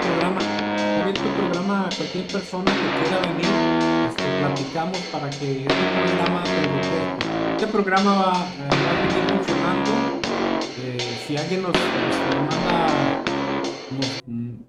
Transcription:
Already playing: fingered electric bass F#1
0.02 closed hi-hat
0.21 kick
0.40 fingered electric bass G#2, closed hi-hat
0.59 kick
0.78 closed hi-hat
1.15 fingered electric bass C#2, kick, closed hi-hat
1.53 closed hi-hat
1.91 closed hi-hat
2.29 closed hi-hat
2.67 fingered electric bass C#2, snare, closed hi-hat
3.05 closed hi-hat
3.24 kick
3.43 fingered electric bass E2, closed hi-hat
3.81 closed hi-hat
4.18 fingered electric bass F#2, kick, closed hi-hat
4.56 closed hi-hat
4.94 closed hi-hat
5.32 closed hi-hat
5.69 fingered electric bass F#2, snare, closed hi-hat
6.07 closed hi-hat
6.26 kick
6.44 fingered electric bass F#2, closed hi-hat
6.64 kick
6.83 closed hi-hat
7.21 fingered electric bass A1, kick, closed hi-hat
7.59 closed hi-hat
7.97 closed hi-hat
8.34 closed hi-hat
8.72 fingered electric bass A1, snare, closed hi-hat
9.10 closed hi-hat
9.29 kick
9.48 fingered electric bass C#2, closed hi-hat
9.86 closed hi-hat
10.23 fingered electric bass F#1, kick, closed hi-hat
10.61 closed hi-hat
10.99 closed hi-hat
11.37 closed hi-hat
11.74 fingered electric bass F#1, snare, closed hi-hat
12.12 closed hi-hat
12.32 kick
12.51 fingered electric bass F#1, closed hi-hat
12.70 kick
12.88 closed hi-hat
13.27 fingered electric bass C#2, kick, closed hi-hat
13.64 closed hi-hat
14.02 closed hi-hat

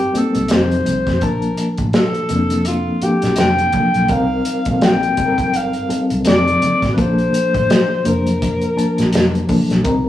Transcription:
Already playing: reed electric piano G3 C4 D#4 F4 A#4, alto saxophone G4
0.13 reed electric piano G3 A#3 C4 D#4, muted fingered electric bass stroke, closed hi-hat, muted conga
0.18 alto saxophone A4
0.35 fingered electric bass C2, closed hi-hat, high conga
0.48 fingered electric bass F1, reed electric piano F3 C4 D#4 A4, snare, closed hi-hat
0.53 alto saxophone C5
0.70 closed hi-hat, high conga
0.86 fingered electric bass C2, closed hi-hat, muted conga, high conga, low conga
1.07 fingered electric bass F2, kick, snare, closed hi-hat
1.21 fingered electric bass A#1, reed electric piano F3 A#3 D4 A5, alto saxophone A#4, kick, closed hi-hat
1.42 closed hi-hat
1.57 closed hi-hat, muted conga
1.78 fingered electric bass A1, kick, closed hi-hat
1.93 alto saxophone A4, snare, closed hi-hat
2.14 closed hi-hat
2.29 fingered electric bass F1, reed electric piano F3 A#3 C4 A4, closed hi-hat, muted conga, low conga
2.36 reed electric piano D4
2.50 closed hi-hat, high conga
2.65 alto saxophone F4, closed hi-hat
3.01 reed electric piano F3 A#3 D4 A4, alto saxophone G4, muted fingered electric bass stroke, closed hi-hat
3.22 fingered electric bass A#1, snare, closed hi-hat, high conga
3.36 fingered electric bass F1, snare, closed hi-hat
3.40 alto saxophone G5
3.58 closed hi-hat, high conga
3.72 reed electric piano F3 A#3 D4 A4, kick, closed hi-hat, high conga, low conga
3.94 fingered electric bass B1, closed hi-hat
4.08 fingered electric bass C2, reed electric piano G3 C4 D#4 A#4, kick, closed hi-hat, muted conga
4.12 alto saxophone F5
4.45 closed hi-hat, muted conga
4.65 fingered electric bass A#1, reed electric piano G3 C4 D#4 A4, kick, closed hi-hat
4.81 alto saxophone G5, snare, closed hi-hat, muted conga
5.03 closed hi-hat
5.17 fingered electric bass G1, reed electric piano G3 C4 D#4 A4, kick, closed hi-hat, muted conga, low conga
5.25 reed electric piano A#4
5.38 kick, closed hi-hat, high conga
5.53 alto saxophone F5, closed hi-hat, muted conga
5.73 closed hi-hat
5.88 reed electric piano G3 C4 D#4 A4, muted fingered electric bass stroke, closed hi-hat
6.10 fingered electric bass C2, closed hi-hat, high conga
6.25 fingered electric bass F1, reed electric piano F3 C4 D#4 A4, alto saxophone D5, snare, closed hi-hat, muted conga
6.46 closed hi-hat, high conga
6.62 closed hi-hat, muted conga, high conga, low conga
6.82 fingered electric bass A1, kick, snare, closed hi-hat
6.94 reed electric piano F3 A#3 C#4, alto saxophone B4
6.98 fingered electric bass A#1, reed electric piano A4, alto saxophone C5, kick, closed hi-hat, muted conga
7.18 closed hi-hat
7.33 closed hi-hat, muted conga
7.54 fingered electric bass A1, kick, closed hi-hat, high conga
7.70 snare, closed hi-hat
8.04 fingered electric bass F1, reed electric piano F3 A#3 D4 C5, alto saxophone A#4, closed hi-hat, low conga
8.26 closed hi-hat, high conga
8.42 kick, closed hi-hat
8.61 closed hi-hat
8.76 reed electric piano F3 A#3 D4 A5, muted fingered electric bass stroke, closed hi-hat, muted conga
8.98 fingered electric bass A#1, snare, closed hi-hat, high conga
9.13 fingered electric bass F1, snare, closed hi-hat, muted conga
9.34 closed hi-hat, high conga
9.48 reed electric piano F3 A#3 D4 A4, kick, open hi-hat, high conga, low conga
9.70 fingered electric bass B1, snare, closed hi-hat
9.83 fingered electric bass C2, reed electric piano G3 C4 D#4 A#4, kick, closed hi-hat

